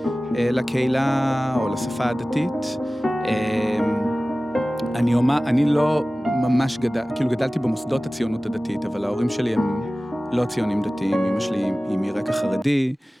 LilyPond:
<<
  \new Staff \with { instrumentName = "Upright piano" } { \time 4/4 \key ees \dorian \tempo 4 = 78 << { r2 <ees'' bes'' c'''>2 | r1 | r1 | \key ees \minor r1 | } \\ { aes'2.~ aes'8 r8 | ges'4 bes'4 c''4. bes'8 | f''4 ees''2 r8 aes'8 | bes'2 des''4. ees''8 | } >> }
  \new Staff \with { instrumentName = "Upright piano" } { \time 4/4 \key ees \dorian \tuplet 3/2 { ees,8 bes,8 bes8 c'8 ees'8 c'8 ees,8 bes,8 bes8 c'8 ees'8 c'8 } | \tuplet 3/2 { ees,8 bes,8 bes8 ees'8 bes8 ees'8 ees,8 bes,8 bes8 ees'8 bes8 ees'8 } | \tuplet 3/2 { ees,8 bes,8 bes8 ees'8 ges'8 ees'8 ees,8 bes,8 bes8 ees'8 ges'8 ees'8 } | \key ees \minor \tuplet 3/2 { ees,8 ges8 ees'8 ges'8 ees'8 bes8 bes,8 ges8 ees'8 ges'8 ees'8 bes8 } | }
>>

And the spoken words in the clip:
אה, לקהילה או לשפה הדתית. אה, אני אומר, אני לא ממש גדל, כאילו גדלתי במוסדות הציונות הדתית, אבל ההורים שלי הם לא ציונים דתיים, אמא שלי היא מרקע חרדי,